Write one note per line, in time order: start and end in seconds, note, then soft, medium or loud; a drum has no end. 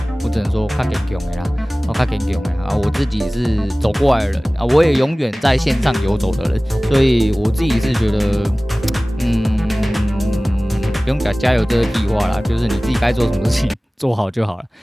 0.00 4.91 D4 medium
0.00 4.91 A4 medium
0.00 1.41 C5 medium
0.00 4.91 F5 medium
0.08 0.22 C4 medium
0.20 0.39 D2 loud
0.20 0.35 D4 medium
0.20 open hi-hat medium
0.33 0.40 D3 medium
0.33 closed hi-hat medium
0.45 0.56 D2 medium
0.45 kick loud
0.45 closed hi-hat medium
0.70 0.80 D2 medium
0.70 0.77 D3 loud
0.70 clap medium
0.70 open hi-hat loud
0.83 1.02 D2 medium
0.83 0.90 D3 loud
0.83 0.93 C4 medium
0.83 0.93 F4 medium
0.83 0.93 A4 medium
0.83 0.93 E5 medium
0.83 closed hi-hat medium
0.95 1.02 D3 medium
0.95 kick loud
0.95 clap loud
0.95 closed hi-hat medium
1.20 1.39 D1 medium
1.20 open hi-hat medium
1.33 closed hi-hat medium
1.45 1.56 D3 medium
1.45 4.92 B4 medium
1.45 kick loud
1.45 closed hi-hat medium
1.58 1.65 A3 loud
1.70 1.89 D2 loud
1.70 1.84 D4 medium
1.70 open hi-hat medium
1.83 1.93 D3 medium
1.83 closed hi-hat medium
1.95 2.02 D3 medium
1.95 kick loud
1.95 clap loud
1.95 closed hi-hat medium
2.08 2.22 C4 medium
2.20 2.39 D2 loud
2.20 2.35 D4 medium
2.20 open hi-hat medium
2.33 2.40 D3 medium
2.33 closed hi-hat medium
2.45 2.56 D2 medium
2.45 kick loud
2.45 closed hi-hat medium
2.70 2.80 D2 medium
2.70 2.77 D3 loud
2.70 open hi-hat loud
2.83 3.02 D2 medium
2.83 2.90 D3 loud
2.83 closed hi-hat medium
2.95 3.02 D3 medium
2.95 kick loud
2.95 clap loud
2.95 closed hi-hat medium
3.20 3.39 D1 medium
3.20 3.27 C4 medium
3.20 3.27 F4 medium
3.20 3.27 A4 medium
3.20 3.27 D5 loud
3.20 open hi-hat medium
3.33 closed hi-hat medium
3.45 3.56 D3 medium
3.45 kick loud
3.45 closed hi-hat medium
3.58 3.65 A3 loud
3.70 3.89 D2 loud
3.70 3.85 D4 medium
3.70 open hi-hat loud
3.83 3.93 D3 medium
3.83 closed hi-hat medium
3.95 4.02 D3 medium
3.95 kick loud
3.95 clap loud
3.95 closed hi-hat medium
4.08 4.22 C4 medium
4.20 4.39 D2 loud
4.20 4.35 D4 medium
4.20 open hi-hat medium
4.33 4.40 D3 medium
4.33 closed hi-hat medium
4.45 4.56 D2 medium
4.45 kick loud
4.45 closed hi-hat medium
4.70 4.80 D2 loud
4.70 4.77 D3 loud
4.70 clap medium
4.70 open hi-hat loud
4.83 4.95 D2 medium
4.83 4.90 D3 loud
4.83 4.93 C4 medium
4.83 4.93 F4 medium
4.83 4.93 A4 medium
4.83 4.93 E5 medium
4.83 closed hi-hat medium
4.95 snare loud
5.33 snare medium
5.45 5.56 A2 medium
5.45 13.41 A3 medium
5.45 13.41 E4 medium
5.45 13.41 G4 medium
5.45 13.74 C5 medium
5.45 kick loud
5.45 closed hi-hat medium
5.45 crash loud
5.45 cabasa soft
5.58 5.65 E3 loud
5.58 closed hi-hat soft
5.58 cabasa soft
5.70 5.89 A1 loud
5.70 5.85 A3 medium
5.70 snare medium
5.70 open hi-hat loud
5.70 cabasa medium
5.83 5.93 A2 medium
5.83 6.00 G4 medium
5.83 snare medium
5.83 closed hi-hat medium
5.83 cabasa soft
5.95 6.02 A2 medium
5.95 kick loud
5.95 clap loud
5.95 closed hi-hat medium
5.95 cabasa soft
6.08 6.22 G3 medium
6.08 closed hi-hat soft
6.08 cabasa soft
6.20 6.39 A1 loud
6.20 6.35 A3 medium
6.20 open hi-hat loud
6.20 cabasa medium
6.33 6.40 A2 medium
6.33 closed hi-hat medium
6.33 cabasa soft
6.45 6.56 A1 medium
6.45 kick loud
6.45 closed hi-hat medium
6.45 cabasa soft
6.58 cabasa soft
6.70 6.80 A1 medium
6.70 6.77 A2 loud
6.70 7.08 A4 medium
6.70 open hi-hat loud
6.70 cabasa medium
6.83 7.02 A1 medium
6.83 6.90 A2 loud
6.83 snare soft
6.83 closed hi-hat soft
6.83 cabasa soft
6.95 7.02 A2 medium
6.95 kick loud
6.95 clap loud
6.95 closed hi-hat medium
6.95 cabasa soft
7.08 cabasa soft
7.20 7.39 A1 medium
7.20 7.27 G3 loud
7.20 7.27 C4 medium
7.20 7.27 E4 medium
7.20 7.27 A4 loud
7.20 open hi-hat loud
7.20 cabasa medium
7.33 closed hi-hat soft
7.33 cabasa soft
7.45 7.56 A2 medium
7.45 kick loud
7.45 closed hi-hat medium
7.45 cabasa soft
7.58 7.65 E3 loud
7.58 closed hi-hat soft
7.58 cabasa soft
7.70 7.89 A1 loud
7.70 7.85 A3 medium
7.70 snare medium
7.70 open hi-hat loud
7.70 cabasa medium
7.83 7.93 A2 medium
7.83 7.89 G3 medium
7.83 7.89 C4 medium
7.83 7.89 E4 medium
7.83 7.89 A4 medium
7.83 snare medium
7.83 closed hi-hat medium
7.83 cabasa soft
7.95 8.02 A2 medium
7.95 kick loud
7.95 clap loud
7.95 closed hi-hat medium
7.95 cabasa soft
8.08 8.22 G3 medium
8.08 closed hi-hat soft
8.08 cabasa soft
8.20 8.39 A1 loud
8.20 8.35 A3 medium
8.20 snare medium
8.20 open hi-hat loud
8.20 cabasa medium
8.33 8.40 A2 medium
8.33 closed hi-hat medium
8.33 cabasa soft
8.45 8.56 A1 medium
8.45 kick loud
8.45 closed hi-hat medium
8.45 cabasa soft
8.58 closed hi-hat soft
8.58 cabasa soft
8.70 8.80 A1 loud
8.70 8.77 A2 loud
8.70 clap medium
8.70 open hi-hat loud
8.70 cabasa medium
8.83 9.02 A1 medium
8.83 8.90 A2 loud
8.83 8.93 G3 medium
8.83 8.93 C4 medium
8.83 8.93 E4 medium
8.83 8.93 B4 medium
8.83 closed hi-hat soft
8.83 cabasa soft
8.95 9.02 A2 medium
8.95 kick loud
8.95 clap loud
8.95 closed hi-hat medium
8.95 cabasa soft
9.09 cabasa soft
9.20 9.39 A1 medium
9.20 snare soft
9.20 open hi-hat loud
9.20 cabasa medium
9.33 closed hi-hat soft
9.33 cabasa soft
9.45 9.56 A2 medium
9.45 kick loud
9.45 closed hi-hat medium
9.45 cabasa soft
9.58 9.65 E3 loud
9.58 closed hi-hat soft
9.58 cabasa soft
9.70 9.89 A1 loud
9.70 9.85 A3 medium
9.70 snare medium
9.70 open hi-hat loud
9.70 cabasa medium
9.83 9.93 A2 medium
9.83 snare medium
9.83 closed hi-hat medium
9.83 cabasa soft
9.95 10.02 A2 medium
9.95 kick loud
9.95 clap loud
9.95 closed hi-hat medium
9.95 cabasa soft
10.08 10.22 G3 medium
10.08 closed hi-hat soft
10.08 cabasa soft
10.20 10.39 A1 loud
10.20 10.35 A3 medium
10.20 open hi-hat loud
10.20 cabasa medium
10.33 10.40 A2 medium
10.33 closed hi-hat medium
10.33 cabasa soft
10.45 10.56 A1 medium
10.45 kick loud
10.45 closed hi-hat medium
10.45 cabasa soft
10.59 cabasa soft
10.70 10.80 A1 loud
10.70 10.77 A2 loud
10.70 open hi-hat loud
10.70 cabasa medium
10.83 11.02 A1 medium
10.83 10.90 A2 loud
10.83 snare soft
10.83 closed hi-hat soft
10.83 cabasa soft
10.95 11.02 A2 medium
10.95 kick loud
10.95 clap loud
10.95 closed hi-hat medium
10.95 cabasa soft
11.09 cabasa soft
11.20 11.39 A1 loud
11.20 11.27 G3 medium
11.20 11.27 C4 medium
11.20 11.27 E4 medium
11.20 11.27 A4 loud
11.20 open hi-hat loud
11.20 cabasa medium
11.33 closed hi-hat soft
11.33 cabasa soft
11.45 11.56 A2 medium
11.45 kick loud
11.45 closed hi-hat medium
11.45 cabasa soft
11.58 11.65 E3 loud
11.58 closed hi-hat soft
11.58 cabasa soft
11.70 11.89 A1 loud
11.70 11.85 A3 medium
11.70 snare medium
11.70 open hi-hat loud
11.70 cabasa medium
11.83 11.93 A2 medium
11.83 11.89 G3 medium
11.83 11.89 C4 medium
11.83 11.89 E4 medium
11.83 11.89 A4 medium
11.83 snare medium
11.83 closed hi-hat medium
11.83 cabasa soft
11.95 12.02 A2 medium
11.95 kick loud
11.95 clap loud
11.95 closed hi-hat medium
11.95 cabasa soft
12.08 12.21 G3 medium
12.08 closed hi-hat soft
12.08 cabasa soft
12.20 12.39 A1 loud
12.20 12.34 A3 medium
12.20 snare medium
12.20 open hi-hat loud
12.20 cabasa medium
12.33 12.40 A2 medium
12.33 closed hi-hat soft
12.33 cabasa soft
12.45 12.72 A1 medium
12.45 kick loud
12.45 closed hi-hat medium
12.45 cabasa soft
12.58 closed hi-hat soft
12.58 cabasa soft
12.70 12.80 A1 medium
12.70 12.77 G2 medium
12.70 12.77 G3 medium
12.70 12.77 C4 medium
12.70 12.77 E4 medium
12.70 12.77 A4 medium
12.70 clap medium
12.70 open hi-hat loud
12.70 cabasa medium
12.83 13.02 A1 loud
12.83 12.89 G3 loud
12.83 12.90 A3 loud
12.83 12.89 C4 medium
12.83 12.89 E4 loud
12.83 12.89 A4 loud
12.83 closed hi-hat soft
12.83 cabasa soft
12.95 13.21 A2 medium
12.95 kick loud
12.95 clap loud
12.95 closed hi-hat medium
12.95 cabasa soft
13.09 cabasa soft
13.20 13.39 G1 medium
13.20 13.31 E3 medium
13.20 13.74 C4 medium
13.20 13.74 F4 medium
13.20 13.74 A4 medium
13.20 13.74 D5 loud
13.20 snare soft
13.20 open hi-hat loud
13.20 cabasa medium
13.33 13.37 G2 medium
13.33 closed hi-hat soft
13.33 cabasa soft
13.45 13.56 D3 medium
13.45 13.74 D4 medium
13.45 13.74 A4 medium
13.45 13.74 F5 medium
13.45 kick loud
13.45 closed hi-hat medium
13.45 cabasa soft
13.58 13.65 A3 loud
13.58 closed hi-hat soft
13.58 cabasa soft
13.70 13.74 D2 loud
13.70 13.74 D4 medium
13.70 snare medium
13.70 open hi-hat loud
13.70 cabasa medium